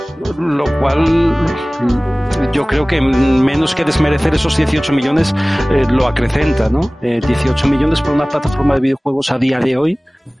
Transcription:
0.08 closed hi-hat, high conga
0.25 closed hi-hat, low conga
0.65 D2 D4 F#4 A4 D5, closed hi-hat, low conga
0.90 closed hi-hat, high conga
1.06 A1, kick, cross-stick, closed hi-hat, high conga
1.31 A4 D5
1.47 F#4 A4 D5, closed hi-hat, high conga, low conga
1.72 muted clean electric guitar stroke, closed hi-hat
1.89 G1 B3, closed hi-hat, low conga
2.30 A1 G4 B4 D5, cross-stick, closed hi-hat, low conga
2.55 A3, closed hi-hat
2.72 B1 G3, kick, cross-stick, closed hi-hat
2.96 B4 D5
3.12 C2 G4 B4 D5, open hi-hat
3.37 closed hi-hat, high conga
3.54 F#3, closed hi-hat, low conga
3.95 D2 F#4 A4 D5, closed hi-hat, low conga
4.18 G3, closed hi-hat, high conga
4.34 D2 A3, kick, cross-stick, closed hi-hat, high conga
4.60 A4 D5
4.76 F#4 A4 D5, closed hi-hat, high conga, low conga
5.00 C4, muted clean electric guitar stroke, cross-stick, closed hi-hat
5.18 G2 D4, closed hi-hat, low conga
5.58 G1 G4 B4 D5, cross-stick, closed hi-hat, low conga
5.83 closed hi-hat
6.00 A1, kick, cross-stick, closed hi-hat
6.40 C2 G4 B4 D5, open hi-hat
6.65 closed hi-hat, high conga
6.82 closed hi-hat, low conga
7.22 D2 D3 D4 F#4 A4 D5, closed hi-hat, low conga
7.47 closed hi-hat, high conga
7.63 A1 A2, kick, cross-stick, closed hi-hat, high conga
7.88 A4 D5
8.04 F#4 A4 D5, closed hi-hat, high conga, low conga
8.29 muted clean electric guitar stroke, closed hi-hat
8.46 G1 G2 F#4, closed hi-hat, low conga

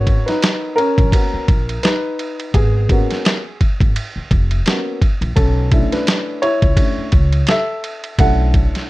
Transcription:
Already playing: G#1 B3 C#4 F#4 A#4 C#5
0.07 kick, ride
0.26 D#4 B4, snare, ride
0.42 snare, hi-hat pedal, ride
0.76 C#4 A#4, ride
0.98 A#1, kick, ride
1.12 A#3 B3 C#4 F#4, kick, ride
1.34 muted upright bass stroke
1.48 A#1, kick, ride
1.69 ride
1.83 D#4 B4, snare, hi-hat pedal, ride
2.19 ride
2.40 ride
2.54 G#1 B3 G#4, kick, ride
2.89 A#3 B3 C#4 F#4, kick, ride
3.10 snare, ride
3.25 snare, hi-hat pedal, ride
3.61 kick, ride
3.80 G#1, kick, ride
3.96 ride
4.16 muted upright bass stroke
4.31 F1, kick, ride
4.51 ride
4.66 A#3 B3 C#4 F#4, snare, hi-hat pedal, ride
5.02 kick, ride
5.21 A#1, ride
5.36 B1 C#4 A4, kick, ride
5.72 A3 C#4 D4 E4, kick, ride
5.92 D4 B4, snare, ride
6.07 snare, hi-hat pedal, ride
6.42 E4 C#5, ride
6.62 C#2, kick, ride
6.77 A3 C#4 D4 E4, kick, ride
6.98 muted upright bass stroke
7.12 C#2, kick, ride
7.33 ride
7.47 A4 E5, snare, hi-hat pedal, ride
7.84 ride
8.04 ride
8.18 B1 A3 C#4 D4 E4 A4 F#5, kick, ride
8.54 kick, ride
8.75 snare, ride

